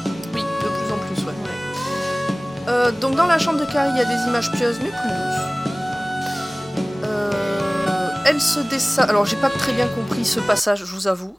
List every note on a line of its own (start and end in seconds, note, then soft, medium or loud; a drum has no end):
0.00 0.51 A1 medium
0.00 0.59 C#4 medium
0.00 0.59 A4 medium
0.00 0.59 B4 medium
0.06 0.60 A2 medium
0.06 0.32 E3 loud
0.06 0.32 A3 medium
0.06 0.34 C#4 medium
0.06 0.33 E4 medium
0.06 0.35 A4 loud
0.06 0.34 B4 loud
0.06 snare loud
0.06 open hi-hat medium
0.33 0.60 E3 medium
0.33 0.48 A3 medium
0.33 0.46 C#4 medium
0.33 0.47 E4 medium
0.33 0.46 A4 medium
0.33 0.45 B4 medium
0.33 1.14 C#5 loud
0.33 kick medium
0.33 open hi-hat medium
0.46 0.61 A3 medium
0.46 0.62 C#4 medium
0.46 0.61 E4 soft
0.46 0.62 A4 medium
0.46 0.61 B4 medium
0.61 1.33 F#1 medium
0.61 0.89 F#2 medium
0.61 0.89 C#3 medium
0.61 0.87 F#3 medium
0.61 0.88 A3 medium
0.61 0.89 C#4 loud
0.61 2.81 F#4 medium
0.61 0.89 F#4 medium
0.61 0.89 A4 loud
0.61 2.81 A4 medium
0.61 2.81 C#5 medium
0.61 kick loud
0.61 open hi-hat medium
0.88 1.03 F#3 medium
0.88 1.03 A3 medium
0.88 1.03 C#4 medium
0.88 1.02 F#4 medium
0.88 1.01 A4 medium
0.88 kick medium
0.88 open hi-hat medium
1.02 1.15 F#3 soft
1.02 1.16 A3 medium
1.02 1.17 C#4 medium
1.02 1.16 F#4 medium
1.02 1.16 A4 medium
1.16 1.45 F#2 medium
1.16 1.45 C#3 medium
1.16 1.42 F#3 medium
1.16 1.42 A3 medium
1.16 1.58 C#4 medium
1.16 1.44 F#4 loud
1.16 1.44 A4 loud
1.16 snare loud
1.16 open hi-hat medium
1.43 1.94 F#1 medium
1.43 1.58 F#3 medium
1.43 1.58 A3 medium
1.43 1.57 F#4 medium
1.43 1.56 A4 medium
1.43 1.75 B4 medium
1.43 kick medium
1.43 open hi-hat medium
1.57 1.71 F#3 soft
1.57 1.71 A3 soft
1.57 1.72 F#4 medium
1.57 1.72 A4 medium
1.57 muted overdriven electric guitar stroke medium
1.72 1.87 F#3 medium
1.72 1.86 A3 medium
1.72 1.84 F#4 medium
1.72 1.83 A4 medium
1.72 2.57 C#5 loud
1.72 open hi-hat medium
1.84 2.14 F#3 soft
1.84 2.14 A3 soft
1.84 2.00 C#4 medium
1.84 2.13 F#4 medium
1.84 2.12 A4 soft
1.99 2.73 F#1 medium
1.99 2.13 F#3 medium
1.99 2.14 A3 medium
1.99 2.14 C#4 medium
1.99 2.13 F#4 medium
1.99 open hi-hat medium
2.13 2.27 F#3 soft
2.13 2.28 A3 soft
2.13 2.28 F#4 soft
2.13 2.28 A4 medium
2.13 muted overdriven electric guitar stroke medium
2.28 2.56 F#2 medium
2.28 2.57 C#3 medium
2.28 2.55 F#3 medium
2.28 2.56 A3 medium
2.28 2.57 C#4 loud
2.28 2.56 F#4 medium
2.28 2.57 A4 medium
2.28 snare loud
2.28 open hi-hat medium
2.56 2.71 F#3 medium
2.56 2.71 A3 medium
2.56 2.70 C#4 medium
2.56 2.71 F#4 medium
2.56 2.70 A4 medium
2.56 kick medium
2.56 open hi-hat medium
2.71 2.86 F#3 soft
2.71 2.85 A3 soft
2.71 2.85 C#4 medium
2.71 2.86 F#4 medium
2.71 2.85 A4 medium
2.83 3.57 A1 medium
2.83 3.40 A2 medium
2.83 3.10 E3 medium
2.83 3.13 A3 medium
2.83 3.14 C#4 medium
2.83 3.13 A4 loud
2.83 5.05 A4 medium
2.83 5.05 B4 medium
2.83 5.05 C#5 medium
2.83 kick loud
2.83 open hi-hat medium
2.88 3.14 E4 medium
2.88 3.14 B4 medium
3.12 3.40 E3 medium
3.12 3.28 A3 medium
3.12 3.28 C#4 medium
3.12 3.28 E4 medium
3.12 3.25 A4 medium
3.12 3.72 E5 loud
3.12 kick medium
3.12 open hi-hat medium
3.16 3.27 B4 medium
3.26 3.41 A3 medium
3.26 3.42 E4 medium
3.26 3.42 A4 medium
3.26 3.42 B4 medium
3.30 3.43 C#4 soft
3.41 4.11 A2 loud
3.41 3.83 E3 medium
3.41 3.68 A3 medium
3.41 3.70 C#4 medium
3.41 3.83 A4 loud
3.41 snare loud
3.41 open hi-hat medium
3.45 3.70 E4 medium
3.45 3.71 B4 medium
3.69 4.17 A1 medium
3.69 3.83 A3 medium
3.69 3.84 C#4 medium
3.69 3.84 E4 medium
3.69 3.82 B4 medium
3.69 3.97 F#5 medium
3.69 kick medium
3.69 open hi-hat medium
3.83 3.97 C#4 soft
3.83 3.98 E4 soft
3.83 3.97 B4 soft
3.83 muted overdriven electric guitar stroke medium
3.97 4.12 A3 medium
3.97 4.12 C#4 medium
3.97 4.11 E4 medium
3.97 4.10 B4 medium
3.97 4.23 F#5 loud
3.97 open hi-hat medium
4.11 4.26 A3 medium
4.11 4.40 C#4 soft
4.11 4.38 E4 soft
4.11 4.26 A4 medium
4.11 4.36 B4 medium
4.25 4.96 A1 medium
4.25 4.40 E3 medium
4.25 4.40 A3 medium
4.25 4.40 C#4 medium
4.25 4.39 A4 medium
4.25 4.56 E5 loud
4.25 open hi-hat medium
4.38 4.53 C#4 soft
4.38 4.52 E4 medium
4.38 4.52 B4 soft
4.38 muted overdriven electric guitar stroke medium
4.52 5.07 A2 loud
4.52 4.79 E3 loud
4.52 4.80 A3 medium
4.52 4.81 C#4 medium
4.52 4.81 E4 medium
4.52 4.82 A4 loud
4.52 4.82 B4 medium
4.52 4.96 A5 loud
4.52 snare loud
4.52 open hi-hat medium
4.81 5.07 E3 medium
4.81 4.95 A3 medium
4.81 4.95 C#4 medium
4.81 4.95 E4 medium
4.81 4.93 A4 medium
4.81 4.93 B4 medium
4.81 kick medium
4.81 open hi-hat medium
4.94 5.09 A3 medium
4.94 5.09 C#4 soft
4.94 5.08 E4 soft
4.94 5.09 A4 medium
4.94 5.09 B4 medium
4.94 5.41 F#5 loud
5.08 5.81 F#1 loud
5.08 5.36 F#2 medium
5.08 5.37 C#3 medium
5.08 5.35 F#3 medium
5.08 5.36 A3 medium
5.08 5.38 C#4 medium
5.08 5.37 F#4 medium
5.08 6.73 F#4 medium
5.08 5.37 A4 medium
5.08 6.73 A4 medium
5.08 6.73 C#5 medium
5.08 kick loud
5.08 open hi-hat medium
5.36 5.50 F#3 medium
5.36 5.50 A3 medium
5.36 5.51 C#4 medium
5.36 5.49 F#4 medium
5.36 5.49 A4 medium
5.36 5.66 E5 loud
5.36 kick medium
5.36 open hi-hat medium
5.50 5.62 F#3 soft
5.50 5.62 A3 soft
5.50 5.65 C#4 medium
5.50 5.63 F#4 medium
5.50 5.64 A4 medium
5.63 5.91 F#2 medium
5.63 5.92 C#3 medium
5.63 5.89 F#3 medium
5.63 5.90 A3 medium
5.63 6.07 C#4 medium
5.63 5.91 F#4 medium
5.63 5.92 A4 medium
5.63 snare loud
5.63 open hi-hat medium
5.67 6.41 F#5 medium
5.91 6.41 F#1 medium
5.91 6.06 F#3 medium
5.91 6.05 A3 medium
5.91 6.04 F#4 medium
5.91 6.03 A4 medium
5.91 kick medium
5.91 open hi-hat medium
6.04 6.16 F#3 soft
6.04 6.18 A3 soft
6.04 6.18 F#4 medium
6.04 6.19 A4 medium
6.04 muted overdriven electric guitar stroke medium
6.18 6.31 F#3 medium
6.18 6.31 A3 medium
6.18 6.30 F#4 medium
6.18 6.29 A4 medium
6.18 open hi-hat medium
6.31 6.60 F#3 soft
6.31 6.59 A3 soft
6.31 6.58 F#4 medium
6.31 6.57 A4 medium
6.35 6.49 C#4 medium
6.41 6.73 E5 medium
6.49 7.21 F#1 medium
6.49 6.62 F#3 medium
6.49 6.63 A3 medium
6.49 6.63 C#4 medium
6.49 6.62 F#4 medium
6.49 open hi-hat medium
6.58 6.72 F#3 medium
6.58 6.73 A3 soft
6.58 6.72 F#4 medium
6.58 6.73 A4 medium
6.63 muted overdriven electric guitar stroke soft
6.72 7.02 F#2 medium
6.72 7.02 C#3 medium
6.72 6.99 F#3 medium
6.72 7.00 A3 medium
6.72 7.01 F#4 medium
6.72 7.01 A4 medium
6.77 7.06 C#4 loud
6.77 7.32 F#4 medium
6.77 7.05 F#4 medium
6.77 7.31 A4 medium
6.77 7.31 C#5 medium
6.77 snare loud
6.77 open hi-hat medium
7.00 7.15 F#3 medium
7.00 7.14 A3 medium
7.00 7.14 F#4 medium
7.00 7.13 A4 medium
7.04 7.19 F#3 medium
7.04 7.19 A3 medium
7.04 7.19 C#4 medium
7.04 7.17 F#4 medium
7.04 kick medium
7.04 open hi-hat medium
7.14 7.29 F#3 soft
7.14 7.28 A3 soft
7.14 7.29 F#4 soft
7.14 7.30 A4 medium
7.19 7.33 A3 medium
7.19 7.34 C#4 medium
7.29 8.04 A1 medium
7.29 7.86 A2 medium
7.29 7.58 E3 medium
7.29 7.55 A3 medium
7.29 7.56 C#4 medium
7.29 7.57 E4 medium
7.29 9.51 A4 medium
7.29 7.57 B4 medium
7.29 7.61 B4 medium
7.29 9.51 B4 medium
7.29 9.51 C#5 medium
7.29 kick loud
7.29 crash loud
7.34 7.61 C#4 loud
7.34 7.61 A4 loud
7.56 7.87 E3 medium
7.56 7.72 A3 medium
7.56 7.71 C#4 medium
7.56 7.70 E4 medium
7.56 7.69 B4 medium
7.56 7.86 C#5 medium
7.56 kick medium
7.56 open hi-hat medium
7.60 7.76 A3 medium
7.60 7.75 C#4 medium
7.60 7.74 A4 medium
7.70 7.85 C#4 soft
7.70 7.86 E4 soft
7.70 7.85 B4 soft
7.75 7.88 A3 medium
7.75 7.89 A4 medium
7.85 8.57 A2 medium
7.85 8.30 E3 loud
7.85 8.13 A3 medium
7.85 8.14 C#4 medium
7.85 8.14 E4 medium
7.85 8.15 B4 medium
7.85 8.15 F#5 loud
7.85 snare loud
7.85 open hi-hat medium
7.90 8.30 A4 loud
8.13 8.64 A1 medium
8.13 8.29 A3 medium
8.13 8.29 C#4 medium
8.13 8.28 E4 medium
8.13 8.27 B4 medium
8.13 8.98 E5 loud
8.13 kick medium
8.13 open hi-hat medium
8.28 8.41 C#4 soft
8.28 8.42 E4 medium
8.28 8.43 B4 medium
8.28 muted overdriven electric guitar stroke medium
8.42 8.57 A3 soft
8.42 8.57 C#4 medium
8.42 8.56 E4 medium
8.42 8.55 B4 medium
8.42 open hi-hat medium
8.56 8.71 A3 medium
8.56 8.86 C#4 soft
8.56 8.84 E4 soft
8.56 8.73 A4 medium
8.56 8.83 B4 medium
8.71 9.43 A1 medium
8.71 8.86 E3 medium
8.71 8.86 A3 medium
8.71 8.86 C#4 medium
8.71 8.86 A4 medium
8.71 open hi-hat medium
8.84 8.97 C#4 soft
8.84 8.98 E4 soft
8.84 8.98 B4 medium
8.84 muted overdriven electric guitar stroke medium
8.98 9.53 A2 loud
8.98 9.26 E3 loud
8.98 9.24 A3 medium
8.98 9.26 C#4 medium
8.98 9.27 E4 medium
8.98 9.29 A4 medium
8.98 9.27 B4 medium
8.98 snare loud
8.98 open hi-hat medium
9.26 9.53 E3 medium
9.26 9.54 A3 medium
9.26 9.54 C#4 medium
9.26 9.55 E4 medium
9.26 9.41 A4 medium
9.26 9.55 B4 medium
9.26 10.06 C#5 loud
9.26 kick medium
9.26 open hi-hat medium
9.42 9.56 A3 medium
9.42 9.56 C#4 medium
9.42 9.57 A4 medium
9.54 10.26 F#1 loud
9.54 9.82 F#2 medium
9.54 9.82 C#3 medium
9.54 9.80 F#3 medium
9.54 9.81 A3 medium
9.54 9.84 C#4 medium
9.54 10.60 F#4 medium
9.54 9.82 F#4 medium
9.54 10.60 A4 medium
9.54 9.83 A4 medium
9.54 10.60 C#5 medium
9.54 kick loud
9.54 open hi-hat medium
9.81 9.96 F#3 medium
9.81 9.96 A3 medium
9.81 9.97 C#4 medium
9.81 9.95 F#4 medium
9.81 9.94 A4 medium
9.81 kick medium
9.81 open hi-hat medium
9.95 10.08 F#3 medium
9.95 10.08 A3 medium
9.95 10.12 C#4 medium
9.95 10.09 F#4 medium
9.95 10.09 A4 medium
10.09 10.38 F#2 medium
10.09 10.38 C#3 medium
10.09 10.36 F#3 medium
10.09 10.37 A3 medium
10.09 10.53 C#4 medium
10.09 10.38 F#4 medium
10.09 10.38 A4 loud
10.09 snare loud
10.09 open hi-hat medium
10.37 10.60 F#1 medium
10.37 10.52 F#3 medium
10.37 10.52 A3 medium
10.37 10.52 F#4 medium
10.37 10.51 A4 medium
10.37 10.60 B4 loud
10.37 kick medium
10.37 open hi-hat medium
10.53 10.60 F#3 soft
10.53 10.60 A3 soft
10.53 10.60 F#4 medium
10.53 10.60 A4 medium
10.53 muted overdriven electric guitar stroke medium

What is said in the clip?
Oui, de plus en plus, ouais. Ouais. Donc dans la chambre de Carrie, il y a des images pieuses mais plus douces. Euh, elle se dessape. Alors j'ai pas très bien compris ce passage, je vous avoue.